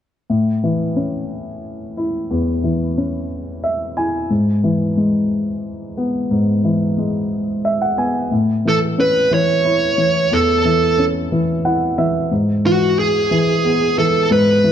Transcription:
0.30 A2
0.64 E3
0.96 C#4
1.97 E4
2.30 E2
2.64 E3
2.98 C#4
3.64 E5
3.97 E4 G#5
4.30 G#2
4.64 E3
4.97 G#3
5.97 B3
6.31 G#2
6.64 E3
6.98 G#3
7.65 E5
7.82 F#5
7.98 B3 G#5
8.31 A2
8.65 E3 A4
8.98 C#4 B4
9.31 E3 C#5
9.65 E4
9.98 E3
10.31 E2 A4
10.65 E3
10.98 C#4
11.32 E3
11.65 E4 F#5
11.98 E3 E5
12.31 G#2
12.65 E3 F#4
12.99 G#4
13.31 E3
13.65 B3
13.98 E3 A4
14.31 G#2 B4
14.64 E3

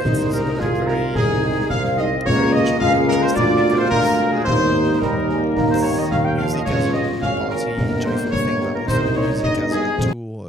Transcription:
Already playing: C5
0.04 C2 D#4, concert bass drum, snare, crash
0.31 G#3 C4 D#4 A#4
0.58 C2 F4 G#4, concert bass drum, snare
0.87 G#3 C4 D#4 A#4, snare
1.14 C2 D#4 G#4, concert bass drum, snare
1.42 G#3 C4 D#4
1.69 C2 C4 F5, concert bass drum, snare
1.85 snare
1.97 G#3 C4 D#4 D#5, snare
2.24 C#2 G#3 A#3 F4 C#5, concert bass drum, snare, crash
2.52 D#5
2.79 C#2 G#3 A#3 F4 F5, concert bass drum, snare
3.07 A#4, snare
3.22 C5
3.34 D2 G#3 A#3 F4 D5, concert bass drum, snare
3.77 C5
3.89 D2 G#3 A#3 F4 A#4, concert bass drum, snare
4.06 snare
4.20 snare
4.31 G#4
4.45 D#2 G3 A#3 D#4 C5, concert bass drum, snare, crash
4.99 D#2 G3 A#3 D#4 A#4, concert bass drum, snare
5.29 G#3, snare
5.57 D#2 A#3, concert bass drum, snare
5.69 C5
5.82 D#3 C#5
5.97 D#5
6.10 D#2 F5, concert bass drum, snare
6.23 G5
6.38 F3 F5
6.52 D#5
6.64 C#2 F4 C#5, concert bass drum, snare, crash
6.93 G#3 C4 F4 D#5
7.22 G#1 C#4 F5, concert bass drum, snare
7.48 G#3 C4 F4 A#4, snare
7.77 G1 A#3, concert bass drum, snare
8.04 G3 A#3 G4 C5
8.31 G1 C#5, concert bass drum, snare
8.47 snare
8.60 G3 A#3 G4, snare
8.73 A#4
8.87 C2 D#4 C5, concert bass drum, snare, crash
9.15 G3 A#3 D#4 C#5
9.42 G1 D#5, concert bass drum, snare
9.70 G3 A#3 D#4 G#4, snare
9.97 F2 C4, concert bass drum, snare

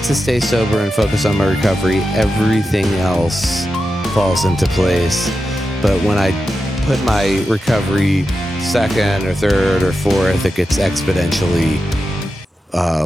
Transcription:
Already playing: A#2 F3 A#3
0.10 G1 G2 D3, crash
0.40 C2 C3 G3 C4 F5, snare, crash
0.71 D5, muted overdriven electric guitar stroke, muted picked electric bass stroke, muted distorted electric guitar stroke, crash
1.01 D2 D3 A3 D4 F5, kick, crash
1.32 crash
1.61 G1 G2 D3 G3 G5, snare, crash
1.78 snare
1.92 crash
2.21 G1 G2 D3 G3, kick, crash
2.52 muted distorted electric guitar stroke, muted overdriven electric guitar stroke, crash
2.82 F1 F2 C3 F3, snare, crash
3.12 G1 G2 D3, crash
3.42 F2 F3 C4 F4, kick, crash
3.74 D6, crash
4.04 G1 G2 D3 G3 C#6, snare, crash
4.20 C6
4.34 G1 G2 D3 A#5, crash
4.49 G5
4.64 A#1 A#2 F3 A#3 F5, kick, crash
4.80 D5
4.94 C5, crash
5.24 C2 C3 G3 C4 C5, snare, crash
5.57 crash
5.86 D#2 D#3 A#3 D#4, kick, crash
6.18 crash
6.46 C2 C3 G3 C4, snare, crash
6.64 snare
6.78 kick
6.93 snare
7.07 G1 G2 D3 G3, kick, crash
7.38 muted picked electric bass stroke, muted overdriven electric guitar stroke, muted distorted electric guitar stroke, crash
7.67 F1 F2 C3 F3, snare, crash
7.98 G1 G2 D3, crash
8.28 F2 F3 C4 F4, kick, crash
8.59 crash
8.89 G1 G2 D3 G3, snare, crash
9.19 G1 G2 D3, crash
9.49 A#1 A#2 F3 A#3, kick, crash
9.79 G1 G2 D3, crash
10.09 C2 C3 G3 C4, snare, crash
10.39 muted picked electric bass stroke, muted distorted electric guitar stroke, muted overdriven electric guitar stroke, crash
10.69 D2 D3 A3 D4, kick, crash
11.01 crash
11.31 G1 G2 D3 G3, snare, crash
11.48 snare
11.62 crash
11.91 G1 G2 D3 G3, kick, crash
12.22 muted overdriven electric guitar stroke, muted distorted electric guitar stroke, crash

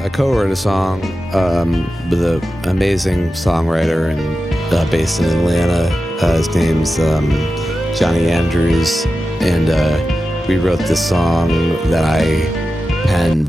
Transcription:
Already playing: F1 D#3 F3 C4 G#4
0.32 F1 D4, kick, closed hi-hat
0.66 F1
1.02 F1 D#4, snare, closed hi-hat
1.37 G#1 D4
1.72 A#1 A#3 F4 D5, kick, closed hi-hat
2.07 A#1
2.41 A#1 D4, snare, closed hi-hat
2.77 A#1 C4, kick
3.12 D#2 D4, kick, closed hi-hat
3.47 D#2, kick
3.81 D#2 D#4, snare, closed hi-hat
4.16 G1 D4 A#4
4.51 G#1 G#3 A#3 C4 E4 G4 D5, kick, crash
4.86 G#1, ride
5.20 G#1 A#3 D4 E4 G4 C5, snare, ride, tambourine
5.24 D5
5.56 A#1 G4, ride
5.89 G#3 A#3 E4 A#4, kick, ride
5.93 E4 D5
6.26 G#1 G#4, kick, ride
6.60 G#1 D4, snare, ride, tambourine
6.95 G#1 C4, ride
6.99 G4
7.30 G#1 G#3 A#3 E4 G4 D5, kick, ride
7.34 A#4
7.64 G#1 G4 D5, ride
7.69 E4 C5
8.00 G#1 A#3 D4 E4 G4, snare, ride, tambourine
8.04 D5
8.36 A#1 G4, ride
8.68 G#3 A#3 E4, kick, ride
8.72 E4 G4 A#4 D5
9.05 G#1, kick, ride
9.40 G#1 D4 A#4, snare, ride, tambourine
9.74 G#1 C4, kick, ride
9.79 C5
10.08 G#1 G#3 A#3 F4 A#4 D5, kick, ride
10.13 G4 D5
10.44 G#1, ride
10.79 G#1 D4 D5, snare, ride, tambourine
11.14 A#1 G4, ride
11.47 G#3 A#3 F4, kick, ride
11.51 F4 G4 A#4 D5
11.85 G#1, kick, ride
12.19 G#1 D#4 A#4, snare, ride, tambourine
12.54 G#1 D4, ride
12.89 G#1 G#3 A#3 D#4 F4 G4 C5, kick, ride
13.23 G#1 G4 C5, ride
13.27 D#4

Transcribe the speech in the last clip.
I co-wrote a song um, with an amazing songwriter and uh, based in Atlanta. Uh, his name's um, Johnny Andrews, and uh, we wrote this song that I penned.